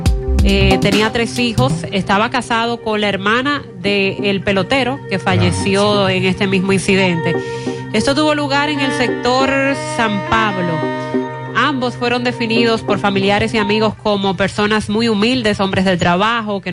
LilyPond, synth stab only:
\new Staff \with { instrumentName = "Synth stab" } { \time 4/4 \key c \minor \tempo 4 = 138 r4. <c' ees' g'>16 r2 r16 | r8. <c' ees' g'>8. <c' ees' g'>16 r2 r16 | r8. <c' ees' g'>8 r16 <c' ees' g'>16 r2 r16 | r8. <c' ees' g'>8. <c' ees' g'>16 r2 r16 |
r8. <c' ees' g'>8 r16 <c' ees' g'>16 r2 r16 | r8. <c' ees' g'>8. <c' ees' g'>16 r2 r16 | r8. <c' ees' g'>8 r16 <c' ees' g'>16 r2 r16 | r8. <c' ees' g'>8. <c' ees' g'>16 r2 r16 | }